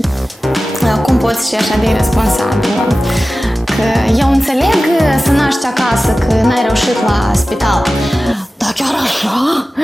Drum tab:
HH |xxxxxxxxxxxxxxxx|xxxxxxxxxxxxxxxx|xxxxxxxxxxxxxxxx|xxxxxxxxxxxxxxxx|
CP |----x-------x---|----x-------x---|----x-------x---|----x-------x---|
SD |----o-------o---|----o-------o---|----o-------o---|----o-------o---|
BD |o-----o-o-----oo|o-----o-o-----oo|o-----o-o-----oo|o-----o-o-----o-|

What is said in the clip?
uh, cum poți și așa de irresponsabilă, Că eu înțeleg să naști acasă, că n-ai reușit la spital. Dar chiar așa?